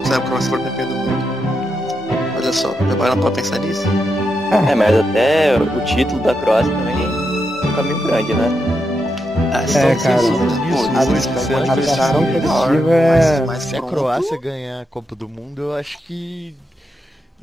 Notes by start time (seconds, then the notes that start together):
Already playing: G3 E4 G4
0.05 C3 C4 E4 C5 G5
0.39 C3 G3 C4
1.08 C3 C4 E4
1.42 C3 E3 G3 C4 F#5
2.11 C3 C4 E4 E5
2.80 G2 G3 D4 G4 B4 D5
3.15 G2 B3 D4
3.51 D5
3.84 G2 G3 D4 G4
4.19 G2 B3 D4 A5
4.87 G2 G3 D4 G4 G5
5.56 D2 D3 F#3 D4 A4 F#5
5.91 D2 A3 F#4
6.25 A5
6.60 D2 D3 D4 A4
6.94 D2 F#3 A3 F#4 E6
7.64 D2 D3 D4 A4 D6
8.32 E2 E3 G3 B3 G4 D5 E5
8.67 E2 G3 B3 E4
9.01 E5
9.36 E2 E3 B3 G4
9.70 E2 G3 E4 B5
10.39 E2 E3 B3 G4 A5
11.08 C2 C3 C4 E4 G5
11.42 C2 G3 C4
11.77 B3
12.12 C2 C3
12.46 C2 E3 C4
13.15 C2 C3 G4